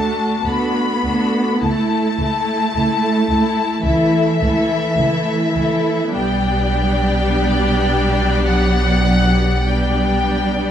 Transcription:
Already playing: A3 D4 F#4 A4 A5
0.45 D2 A3 B3 D4 F#4 A4 B5
1.04 D2 A3 D4 F#4 A4
1.61 C#2 A3 E4 A4 A5
2.19 C#2 A3 E4 A4
2.73 C#2 A3 E4 A4
3.29 C#2 A3 E4 A4
3.84 C#2 E3 A3 E4 A4 E5
4.40 C#2 A3 E4 A4
4.98 C#2 A3 E4 A4
5.54 C#2 A3 E4 A4
6.13 B1 G3 B3 D4 G4 D5 G5
8.45 F#3 F#5
9.65 G3 B3 D4 G4 D5 G5

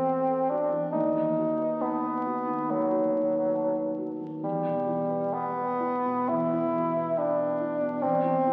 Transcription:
Already playing: E2 E3 C4 F#4 A4
0.07 F#5
0.28 A4
0.50 D4 F#4
0.72 E3
0.92 D#2 D#4
1.16 D#3
1.38 F#4
1.60 B4
1.81 B3 A5
2.04 B4
2.26 F#4
2.47 D#3
2.69 D#2 F#3
2.92 F#4
3.13 D#3
3.34 B4
3.55 A5
3.77 B4
3.98 F#4
4.20 D#3
4.43 E2 G3
4.64 B2
4.87 E4
5.09 B4
5.32 B3 G5
5.56 B4
5.80 E4
6.06 B2
6.28 E2 E4
6.53 E4
6.76 B2
6.95 B4
7.17 D4 G5
7.39 B4
7.61 E4
7.81 B2
8.02 E2 C4
8.24 E3
8.47 E4

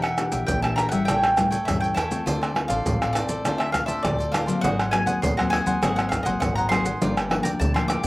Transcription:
Already playing: E1 E3
0.02 A#4 E5 F#5 G5, pandeiro, tamborim, maracas
0.17 D4 G4 A#4, muted cavaquinho stroke, pandeiro, tamborim, maracas
0.32 A#1 A#4 E5 G5, pandeiro, maracas
0.47 A#1 E3 G5, pandeiro, maracas, surdo
0.62 D4 G4 A#4 E5 G5 A5, pandeiro, tamborim, maracas
0.76 D4 A#4 E5 G5 A#5, pandeiro, tamborim, maracas
0.89 G#1 G3 C#4 E5 F#5 G5, pandeiro, maracas
0.93 E4 A#4
1.05 A1 A2 E4 A4 C#5 G5, pandeiro, tamborim, maracas, surdo
1.10 G5
1.22 A4 C#5 G5, pandeiro, tamborim, maracas
1.36 A2 G3 C#4 E4, muted cavaquinho stroke, pandeiro, tamborim, maracas, surdo
1.51 A4 C#5 G5, pandeiro, maracas
1.65 G2 E3 G3 C#4 E4 E5, pandeiro, tamborim, maracas, surdo
1.80 A4 C#5 G5, pandeiro, maracas
1.94 E2 E4 A4 C#5 G5 A5, pandeiro, tamborim, maracas
2.10 A3 C4 F4 A4 C#5 G5, pandeiro, maracas
2.25 D2 D3 F4 A4 C5 D5, pandeiro, maracas, surdo
2.41 A4 C5 D5, pandeiro, tamborim, maracas
2.55 A3 C4 F4, muted cavaquinho stroke, pandeiro, tamborim
2.68 A1 A4 C5 D5 F5, pandeiro, maracas
2.85 A1 A2, pandeiro, maracas, surdo
3.01 A3 C4 F4 A4 C5 D5, pandeiro, tamborim, maracas
3.13 F4 A4 C5 D5, pandeiro, tamborim, maracas
3.28 A1 A4 C5 D5, pandeiro, maracas
3.45 D2 D3 A3 C4 F4 A4 C5 D5, pandeiro, tamborim, maracas, surdo
3.58 A4 C5 D5 E5, pandeiro, tamborim, maracas
3.72 A3 C4 F4 F5, muted cavaquinho stroke, pandeiro, tamborim, maracas, surdo
3.86 D2 A4 C5 D5 E5, pandeiro, maracas
4.03 D2 A2 D5, pandeiro, tamborim, maracas, surdo
4.18 A4 C5 D5, pandeiro, maracas
4.32 A3 C4 F4 A4 C5 D5 F5, pandeiro, tamborim, maracas
4.46 F#3 A#3 C4 A4 C5 D5, pandeiro, maracas
4.61 G#1 G#2 F#4 G#4 C5 F#5, pandeiro, maracas, surdo
4.79 G#4 C5 F#5, pandeiro, tamborim, maracas
4.91 F#3 A#3 C4 G#5, muted cavaquinho stroke, pandeiro, tamborim, maracas
5.06 D#2 G#4 C5 F#5, pandeiro, maracas
5.22 D#2 D#3 C6, pandeiro, maracas, surdo
5.37 F#3 A#3 C4 G#4 C5 F#5 A#5, pandeiro, tamborim, maracas
5.50 F#4 G#4 C5 F#5 G#5, pandeiro, tamborim
5.66 D#2 F#3 A#3 C4 G#4 C5 F#5, pandeiro, maracas
5.82 G#1 G#2 F#3 A#3 C4 F#4 G#4 C5 F#5, pandeiro, tamborim, maracas, surdo
5.96 G#4 C5 F#5, pandeiro, tamborim, maracas
6.09 F5, muted cavaquinho stroke, pandeiro, tamborim, maracas, surdo
6.23 G#1 F#3 A#3 C4 G#4 C5 D#5 F#5, pandeiro, maracas
6.40 G#1 D#3 F#5, pandeiro, tamborim, maracas, surdo
6.56 G#4 C5 F#5 A#5, pandeiro, maracas
6.69 F#3 A#3 C4 F#4 G#4 C5 F#5 C6, pandeiro, tamborim, maracas
6.85 G#4 C5 F#5, pandeiro, maracas
7.01 G1 G2 F3 A#3 D4 F4 A#4 D5 G5, pandeiro, maracas, surdo
7.17 A#4 D5 G5, pandeiro, tamborim, maracas
7.29 F3 A#3 D4, muted cavaquinho stroke, pandeiro, tamborim
7.43 D2 A#4 D5 G5 A#5, pandeiro, maracas
7.59 D2 D3 A5, pandeiro, maracas, surdo
7.74 F3 A#3 D4 A#4 D5 G5 C6, pandeiro, tamborim, maracas
7.88 F4 A#4 D5 G5 D6, pandeiro, tamborim, maracas

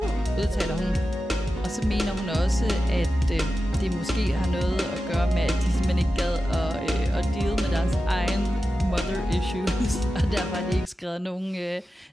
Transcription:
Already playing: G#1 G#3 B3 D#4 F#4 A#4 F5 A#5
0.08 closed hi-hat
0.16 B3 D#4 F#4 A#4
0.25 B1 D#5, closed hi-hat
0.43 D#1, kick, closed hi-hat
0.52 B4
0.60 snare, closed hi-hat
0.78 C#5, closed hi-hat
0.87 G#1
0.93 B3 D#4 F#4 A#4, kick, closed hi-hat
1.13 closed hi-hat
1.30 G#1, snare, closed hi-hat
1.47 kick, closed hi-hat
1.56 B3 D#4 F#4 B4
1.65 closed hi-hat
1.82 D#1, kick, closed hi-hat
1.91 B3 D#4 F#4 A#4
2.00 snare, closed hi-hat
2.17 C6, snare, closed hi-hat
2.33 A#1 C4 C#4 F4 G#4, kick, closed hi-hat
2.52 closed hi-hat
2.70 A#1, snare, closed hi-hat
2.87 closed hi-hat
2.95 C4 C#4 F4 G#4
3.04 C#2, closed hi-hat
3.22 F1, kick, closed hi-hat
3.39 snare, closed hi-hat
3.57 closed hi-hat
3.66 A#1
3.73 C4 C#4 F4 G#4, kick, closed hi-hat
3.92 closed hi-hat
4.09 A#1, snare, closed hi-hat
4.26 kick, closed hi-hat
4.35 C4 C#4 F4 A#4
4.44 C#2, closed hi-hat
4.61 F1, kick, closed hi-hat
4.69 C4 C#4 F4 G#4 D#5
4.79 C#5, snare, closed hi-hat
4.96 snare, closed hi-hat
5.07 F5
5.12 A#1 C4 C#4 F4 G#4 D#5, kick, closed hi-hat
5.31 closed hi-hat
5.49 A#1, snare, closed hi-hat
5.66 closed hi-hat
5.74 C4 C#4 F4 G#4
5.83 C#2 F5, closed hi-hat
6.01 F1, kick, closed hi-hat
6.18 snare, closed hi-hat
6.36 closed hi-hat
6.45 A#1
6.52 C4 C#4 F4 G#4, kick, closed hi-hat
6.71 closed hi-hat
6.88 A#1, snare, closed hi-hat
7.06 kick, closed hi-hat
7.14 C4 C#4 F4 A#4
7.23 C#2, closed hi-hat
7.40 F1 C4 C#4 F4 G4, kick, closed hi-hat
7.58 A#1 C#5, snare, closed hi-hat
7.66 C4 C#4 F4 G4, kick
7.76 snare, closed hi-hat
7.91 G#1 G#3 B3 D#4 F#4 A#4 D#5 A#5, kick, closed hi-hat
8.10 closed hi-hat
8.28 G#1 F5, snare, closed hi-hat
8.45 closed hi-hat
8.53 B3 D#4 F#4 A#4
8.62 B1 F5, closed hi-hat
8.80 D#1, kick, closed hi-hat
8.89 D#5
8.98 snare, closed hi-hat
9.15 G#5, closed hi-hat
9.24 G#1
9.31 B3 D#4 F#4 A#4, kick, closed hi-hat
9.50 closed hi-hat
9.67 G#1, snare, closed hi-hat
9.85 kick, closed hi-hat
9.93 B3 D#4 F#4 B4
10.02 B1, closed hi-hat
10.20 D#2, kick, closed hi-hat
10.27 B3 D#4 F#4 A#4
10.37 C#5, snare, closed hi-hat
10.55 snare, closed hi-hat
10.70 G#1 B3 D#4 F#4 A#4 D#5, kick, closed hi-hat

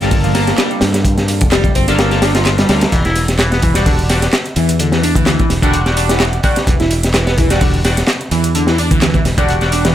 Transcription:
Already playing: G1 G3 A#3 D4 F4 A4
0.00 G3 A#3 F4 A4, snare, closed hi-hat
0.11 kick, closed hi-hat, open hi-hat
0.24 F3, closed hi-hat
0.35 A#3 F4 A4, snare, closed hi-hat, ride
0.47 snare, closed hi-hat
0.58 G3, snare, clap, closed hi-hat
0.71 closed hi-hat
0.81 G2, snare, closed hi-hat, ride
0.94 snare, closed hi-hat
1.05 kick, closed hi-hat
1.18 snare, closed hi-hat
1.28 closed hi-hat, ride
1.41 F1, kick, closed hi-hat
1.52 G3, snare, clap, closed hi-hat
1.64 kick, closed hi-hat
1.75 G1 C4, kick, closed hi-hat, ride
1.88 A#3 D4 F4 A4, snare, closed hi-hat
1.99 A#3, snare, closed hi-hat
2.11 A#3 F4 A4, snare, closed hi-hat
2.22 D4, snare, closed hi-hat, ride
2.35 F4, snare, closed hi-hat
2.45 snare, clap, closed hi-hat
2.58 G3, snare, closed hi-hat
2.69 D2 G3 A#3 F4 A4, snare, closed hi-hat, ride
2.81 snare, closed hi-hat
2.92 E1 E3, kick, closed hi-hat, crash
3.05 E4, snare, closed hi-hat
3.16 closed hi-hat, ride
3.28 snare, closed hi-hat
3.39 E3, snare, clap, closed hi-hat
3.52 B3, snare, closed hi-hat
3.62 E3, kick, closed hi-hat, ride
3.74 G3 D4 F#4, snare, closed hi-hat
3.86 D3, kick, closed hi-hat, open hi-hat
3.99 closed hi-hat
4.09 G3 D4 F#4, snare, closed hi-hat, ride
4.22 snare, closed hi-hat
4.33 snare, clap, closed hi-hat
4.46 closed hi-hat
4.56 E2 E3, closed hi-hat, ride
4.69 closed hi-hat
4.79 D3, closed hi-hat
4.92 E3, snare, closed hi-hat
5.03 D4, closed hi-hat, ride
5.16 D2 E3, kick, closed hi-hat
5.26 E3, snare, clap, closed hi-hat
5.39 E3, kick, closed hi-hat
5.50 E1, snare, closed hi-hat, ride
5.62 D3 G3 D4 F#4, kick, closed hi-hat
5.73 closed hi-hat
5.86 G3 D4 F#4, snare, closed hi-hat
5.97 D4, closed hi-hat, ride
6.09 E3, snare, closed hi-hat
6.20 snare, clap, closed hi-hat
6.33 closed hi-hat
6.43 G3 D4 F#4, kick, closed hi-hat, ride
6.56 snare, closed hi-hat
6.67 E1 E3, kick, closed hi-hat
6.80 E4, snare, closed hi-hat
6.91 closed hi-hat, ride
7.03 snare, closed hi-hat
7.14 E3, snare, clap, closed hi-hat
7.27 B3, snare, closed hi-hat
7.38 E3, kick, closed hi-hat, ride
7.50 G3 D4 F#4, snare, closed hi-hat
7.61 D3, kick, closed hi-hat, open hi-hat
7.74 closed hi-hat
7.85 G3 D4 F#4, snare, closed hi-hat, ride
7.97 snare, closed hi-hat
8.07 snare, clap, closed hi-hat
8.21 closed hi-hat
8.31 E2 E3, closed hi-hat, ride
8.44 closed hi-hat
8.55 D3, closed hi-hat
8.67 E3, snare, closed hi-hat
8.78 D4, closed hi-hat, ride
8.91 D2 E3, kick, closed hi-hat
9.02 E3, snare, clap, closed hi-hat
9.14 E3, kick, closed hi-hat
9.25 E1, snare, closed hi-hat, ride
9.38 D3 G3 D4 F#4, kick, closed hi-hat
9.49 closed hi-hat
9.61 G3 D4 F#4, snare, closed hi-hat
9.72 D4, closed hi-hat, ride
9.85 E3, snare, closed hi-hat

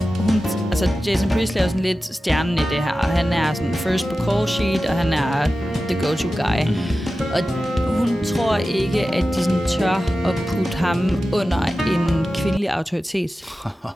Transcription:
Already playing: F#3 A#3 C#4 F#4 C#5 D#5 A#5
0.00 F#2, hi-hat pedal, muted conga
0.15 ride
0.28 snare, ride, high conga
0.44 G#2 F#3 A#3 C#4 F4, snare, ride
0.57 hi-hat pedal
0.73 D#3, kick, ride
0.86 D#2 A#3 C#4 D#4, kick, snare, high conga
1.14 D#2 A#3 C#4 D#4, kick, snare, high conga
1.30 D#2 A#3 C#4 D#4, kick, snare, high conga
1.59 D#2 A#3 C#4 D#4, kick, snare, high conga
2.29 D#2 A#3 C#4 D#4, kick, snare, high conga
2.58 D#2 A#3 C#4 D#4, kick, snare, high conga
2.87 C#4
3.02 D#2 A#3 C#4 D#4, kick, snare, high conga
3.15 D#2, kick, ride, muted conga
3.31 F#3 G#3 C#4 F4
3.43 A#3, hi-hat pedal, ride
3.60 F#2
3.73 snare, ride, muted conga, high conga
3.88 D#2 F#3 G#3 C#4 F4
4.00 C4, hi-hat pedal, ride
4.17 A#1, ride
4.29 C#4, ride, muted conga, high conga
4.46 F#3 G#3 C#4 F4
4.59 D#2, kick, hi-hat pedal, ride, muted conga
4.75 muted fretless electric bass stroke, snare
4.87 D#2, ride, high conga
5.03 F#3 G#3 C#4 G#4, kick
5.15 C3 A#3, hi-hat pedal, ride
5.32 muted fretless electric bass stroke, ride
5.45 D#2, kick, ride, muted conga
5.61 F#3 G#3 C#4 F4
5.74 hi-hat pedal, ride, high conga
5.90 F#2, ride
6.03 snare, ride, muted conga
6.19 D#2 F#3 G#3 C#4 F#4
6.32 G#3, hi-hat pedal, ride, low conga
6.48 A#1, kick, snare
6.61 ride, muted conga
6.77 F#3 G#3 C#4 F4
6.90 D#2, kick, hi-hat pedal, ride
7.06 muted fretless electric bass stroke, snare, ride
7.19 D#2 C#4, ride, high conga
7.35 F#3 G#3 C#4 F4
7.48 C3 C4, hi-hat pedal, ride, high conga
7.63 muted fretless electric bass stroke, snare, ride
7.77 F2, kick, ride
7.93 F3 G#3 C4 D#4
8.06 G#3, hi-hat pedal, ride
8.21 G#2
8.35 snare, ride, muted conga, high conga
8.50 F2 F3 G#3 C4 F4
8.64 A#3, hi-hat pedal, ride
8.79 C2, ride
8.93 C4, ride, muted conga, high conga
9.07 F3 G#3 C4 D#4
9.21 F2, kick, hi-hat pedal, ride
9.37 muted fretless electric bass stroke, snare
9.49 F2, ride, high conga
9.65 F3 G#3 C4 F4, kick
9.78 D#3 A#3, hi-hat pedal, ride
9.95 muted fretless electric bass stroke, ride
10.07 F2, kick, ride
10.23 F3 G#3 C4 F4
10.36 hi-hat pedal, ride, high conga
10.51 G#2, ride
10.65 snare, ride, muted conga
10.80 F2 F3 G#3 C4 F4
10.94 G#3, hi-hat pedal, ride, low conga
11.09 C2, kick, snare
11.22 ride, muted conga
11.37 F3 G#3 C4 F4
11.51 F2, kick, hi-hat pedal, ride, muted conga
11.67 muted fretless electric bass stroke, snare, ride
11.79 D2 D#4, ride, high conga
11.95 F3 G#3 C4 F4
12.07 C#2 F3 G#3 A#3 C#4 D#4, kick, hi-hat pedal, ride, high conga
12.24 muted fretless electric bass stroke, ride
12.37 C#2, ride, muted conga
12.53 F3

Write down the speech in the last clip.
hun, altså Jason Priestley er jo sådan lidt stjernen i det her. Han er sådan first på call sheet, og han er the go-to guy. Mm. Og hun tror ikke, at de sådan tør at putte ham under en kvindelig autoritet.